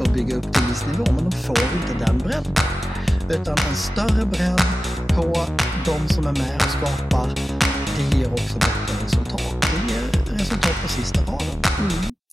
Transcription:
<<
  \new Staff \with { instrumentName = "Analog synth bass" } { \clef bass \time 4/4 \key gis \minor \tempo 4 = 119 gis,,16 gis,,16 gis,,16 gis,,16 gis,,16 gis,,16 gis,,16 gis,,16 b,,16 b,,16 b,,16 b,,16 gis,,16 gis,,16 gis,,16 gis,,16 | fis,,16 fis,,16 fis,,16 fis,,16 fis,,16 fis,,16 fis,,16 fis,,16 fis,,16 fis,,16 fis,16 fis,,16 fis,,16 fis,16 fis,,16 fis,,16 | b,,16 b,,16 b,,16 b,,16 b,,16 b,,16 b,,16 b,,16 dis,16 dis,16 dis,16 dis,16 b,,16 b,,16 b,,16 b,,16 | cis,16 cis,16 cis,16 cis,16 cis,16 cis,16 cis,16 cis,16 cis,16 cis,16 cis,16 cis,16 cis,16 cis,16 gis,,16 cis,16 |
gis,,16 gis,,16 gis,,16 gis,,16 gis,,16 gis,,16 gis,,16 gis,,16 b,,16 b,,16 b,,16 b,,16 gis,,16 gis,,16 gis,,16 gis,,16 | fis,,16 fis,,16 fis,,16 fis,,16 fis,,16 fis,,16 fis,,16 fis,,16 dis,,16 dis,,16 dis,16 dis,,16 dis,,16 dis,16 dis,,16 dis,,16 | }
  \new DrumStaff \with { instrumentName = "Drums" } \drummode { \time 4/4 <hh bd>16 hh16 hh16 hh16 <hc hh bd>16 hh16 hh16 hh16 <hh bd>16 hh16 hh16 hh16 <hc hh bd>16 hh16 hh8 | <hh bd>16 hh16 hh16 hh16 <hc hh bd>16 hh16 hh16 hh16 <hh bd>16 hh16 hh16 hh16 <hc hh bd>16 hh16 hh8 | <hh bd>16 hh16 hho16 hh16 <hc hh bd>16 hh16 hho16 hh16 <hh bd>16 hh16 hho16 hh16 <hc hh bd>16 hh16 hho8 | <hh bd>16 hh16 hho16 hh16 <hc hh bd>16 hh16 hho16 hh16 <hh bd>16 hh16 hho16 hh16 <hc hh bd>16 hh16 hho16 hho16 |
<hh bd>16 hh16 hho16 hh16 <hc hh bd>16 hh16 hho16 hh16 <hh bd>16 hh16 hho16 hh16 <hc hh bd>16 hh16 hho8 | <hh bd>16 hh16 hho16 <hc hh>16 <hc hh bd>16 hh16 hho16 hh16 <hh bd>16 hh16 hho16 hh16 <hc hh bd>16 hh16 hho16 hho16 | }
>>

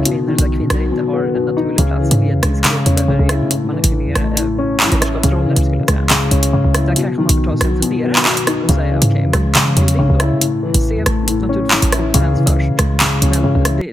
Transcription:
<<
  \new Staff \with { instrumentName = "Grand piano" } { \clef bass \time 4/4 \key cis \minor \tempo 4 = 139 b,8 dis4 fis8 b,8 b8 b,8 dis'8 | cis8 e4 gis8 cis8 cis'8 cis8 e'8 | a,8 e4 a8 a,8 cis'8 a,8 e'8 | cis8 e4 gis8 cis8 cis'8 cis8 e'8 |
b,8 dis4 fis8 b,8 b8 b,8 dis'8 | cis8 e4 gis8 cis8 cis'8 cis8 e'8 | a,8 e4 a8 a,8 cis'8 a,8 e'8 | cis8 e4 gis8 cis8 cis'8 cis8 e'8 | }
  \new Staff \with { instrumentName = "808-style bass" } { \clef bass \time 4/4 \key cis \minor r8. b,,8 b,16 b,,8 r2 | cis,8. gis,8 e,16 cis,8 r8 e,8 b,,16 cis,8 cis16 | r8. a,,8 e,16 a,,4.~ a,,16 a,,8. | cis,8 cis16 cis,8 cis16 cis,4 cis,8 gis,16 cis,8. |
r8. b,,8 b,16 b,,8 r2 | cis,8. gis,8 e,16 cis,8 r8 e,8 b,,16 cis,8 cis16 | r8. a,,8 e,16 a,,4.~ a,,16 a,,8. | cis,8 cis16 cis,8 cis16 cis,4 cis,8 gis,16 cis,8. | }
  \new DrumStaff \with { instrumentName = "Drums" } \drummode { \time 4/4 hh8. hh16 r8 <hh ss>8 r4 r4 | hh8. hh16 r8 <hh ss>8 <hc hh>8 hh16 hh16 r8 <hh ss>8 | hh8. hh16 r8 <hh ss>8 hh4 hc16 hh16 <hh ss>8 | hh8. hh16 r8 <hh ss>8 <hc hh>8 hh16 hh16 r8 <hh ss>8 |
hh8. hh16 r8 <hh ss>8 hh8. hc16 hc16 hh16 <hh ss>8 | hh8. hh16 r8 <hh ss>8 <hc hh>8 hh16 hh16 r8 <hh ss>8 | hh8. hh16 r8 <hh ss>8 hh4 hc16 hh16 <hh ss>8 | hh8. hh16 r8 <hh ss>8 <hc hh>8 hh16 hh16 r8 <hh ss>8 | }
>>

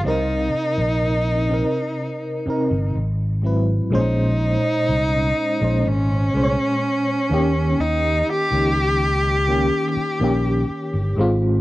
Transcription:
<<
  \new Staff \with { instrumentName = "Cello" } { \time 4/4 \key ees \mixolydian \tempo 4 = 62 ees'2. r4 | ees'2 des'2 | ees'8 g'2. r8 | }
  \new Staff \with { instrumentName = "FM electric piano" } { \time 4/4 \key ees \mixolydian <c c' ees' bes'>4~ <c c' ees' bes'>16 r16 <c c' ees' bes'>8. r16 <c c' ees' bes'>8 r8 <aes, ges c' e' b'>8 | <bes, aes des' c''>4~ <bes, aes des' c''>16 r8 <bes, aes des' c''>8 r16 <bes, aes des' c'' des''>4 <ees bes des' g'>8~ | <ees bes des' g'>8 r16 <ees bes des' ees'>8. r16 <ees bes des' g'>8 r16 <ees bes des' g'>8. r16 <aes, aes c' f'>8 | }
  \new Staff \with { instrumentName = "Fingered electric bass" } { \clef bass \time 4/4 \key ees \mixolydian c,8 r16 bes,,4 r4 g,,16 aes,,4 | bes,,8. r16 c,8 r16 bes,,16 aes,,8 c,16 r8. ees,8 | ees,8 r16 des,4~ des,16 r8 bes,,8 r16 g,,16 aes,,8 | }
>>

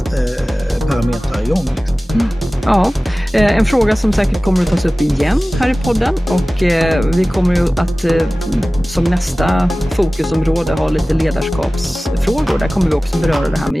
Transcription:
<<
  \new Staff \with { instrumentName = "Synth stab" } { \time 4/4 \key f \minor \tempo 4 = 140 r1 | r1 | r1 | <f c' aes'>16 r2 r16 <f c' aes'>16 r4 <f c' aes'>16 |
<f c' aes'>16 r2 r8 <f c' aes'>16 r4 | <f c' aes'>16 r2 r16 <f c' aes'>16 r4 <f c' aes'>16 | <f c' aes'>16 r2 r16 <f c' aes'>16 r4 r16 | <f c' aes'>16 r2 r16 <f c' aes'>16 r4 <f c' aes'>16 | }
  \new Staff \with { instrumentName = "Synth arpeggio sound" } { \clef bass \time 4/4 \key f \minor ees16 f16 r8 f16 f16 r16 ees16 des'16 f16 f16 r16 ees16 f16 r8 | f16 f16 r16 ees16 des'16 f16 f16 r16 ees16 f16 r8 f16 f16 r16 ees16 | des'16 f16 f16 r16 ees16 f16 r8 f16 f16 r16 ees16 des'16 f16 f16 r16 | f16 f16 r16 ees16 des'16 f16 f16 r16 ees16 f16 r8 f16 f16 r16 ees16 |
des'16 f16 f16 r16 ees16 f16 r8 f16 f16 r16 ees16 des'16 f16 f16 r16 | ees16 f16 r8 f16 f16 r16 ees16 des'16 f16 f16 r16 ees16 f16 r8 | f16 f16 r16 ees16 des'16 f16 f16 r16 ees16 f16 r16 f16 f'16 f16 r16 des'16 | des'16 f16 f16 r16 ees16 f16 r8 f16 f16 r16 ees16 des'16 f16 f16 r16 | }
  \new Staff \with { instrumentName = "Analog synth bass" } { \clef bass \time 4/4 \key f \minor r16 f,,16 r16 f,,16 r8 f,,16 f,,16 r8. f,,16 r8. f,,16 | r16 f,,16 r16 f,,16 r8 f,,16 f,,16 r8. f,,16 r8. f,,16 | r16 f,,16 r16 f,,16 r8 f,,16 f,,16 r8. f,,16 r8. f,,16 | r16 f,,16 r16 f,,16 r8 f,,16 f,,16 r8. f,,16 r8. f,,16 |
r16 f,,16 r16 f,,16 r8 f,,16 f,,16 r8. f,,16 r8. f,,16 | r16 f,,16 r16 f,,16 r8 f,,16 f,,16 r8. f,,16 r8. f,,16 | r16 f,,16 r16 f,,16 r8 f,,16 f,,16 r8. aes,,16 r8 f,,16 r16 | r16 f,,16 r16 f,,16 r8 f,,16 f,,16 r8. f,,16 r8. f,,16 | }
  \new DrumStaff \with { instrumentName = "Drums" } \drummode { \time 4/4 <hh bd>16 hh16 <hh hho>16 <hh sn>16 <hh bd sn>16 <hh sn>16 <hh hho bd>16 hh16 <hh bd>16 hh16 <hh hho>16 <hh sn>16 <hh bd sn>16 <hh sn>16 <hh hho>16 <hh sn>16 | <hh bd>16 hh16 <hh hho>16 <hh sn>16 <hh bd sn>16 <hh sn>16 <hh hho>16 <hh sn>16 <hh bd>16 <hh sn>16 <hh hho sn>16 <hh sn>16 <hh bd sn>16 hh16 <hh hho>16 hh16 | <hh bd>16 hh16 <hh hho>16 <hh sn>16 <hh bd sn>16 <hh sn>16 <hh hho bd sn>16 <hh sn>16 <hh bd>16 hho16 <hh hho sn>32 <hh sn>32 <hh sn>32 <hh sn>32 <hh bd sn>16 <hh sn>16 <hh hho>16 <hh sn>16 | <cymc hh bd>16 hh16 <hh hho>16 <hh sn>16 <hh bd sn>16 <hh sn>16 <hh hho>16 <hh sn>16 <hh bd>16 <hh sn>16 <hh hho sn>16 <hh sn>16 <hh bd sn>16 hh16 <hh hho>16 hh16 |
<hh bd>16 hh16 <hh hho>16 <hh sn>16 <hh bd sn>16 <hh sn>16 <hh hho bd>16 hh16 <hh bd>16 hh16 <hh hho>16 <hh sn>16 <hh bd sn>16 <hh sn>16 <hh hho>16 <hh sn>16 | <hh bd>16 hh16 <hh hho>16 <hh sn>16 <hh bd sn>16 <hh sn>16 <hh hho>16 <hh sn>16 <hh bd>16 <hh sn>16 <hh hho sn>16 <hh sn>16 <hh bd sn>16 hh16 <hh hho>16 hh16 | <hh bd>16 hh16 <hh hho>16 <hh sn>16 <hh bd sn>16 <hh sn>16 <hh hho bd>16 hh16 <hh bd>16 hho16 <hh hho>16 <hh sn>16 <hh bd sn>16 <hh sn>16 <hh hho>16 <hh sn>16 | <hh bd>16 hh16 <hh hho>16 <hh sn>16 <hc hh bd sn>16 <hh sn>16 <hh hho>16 <hh sn>16 <hh bd>16 <hh sn>16 <hh hho sn>16 <hh sn>16 <hc hh bd sn>16 hh16 <hh hho>16 hh16 | }
>>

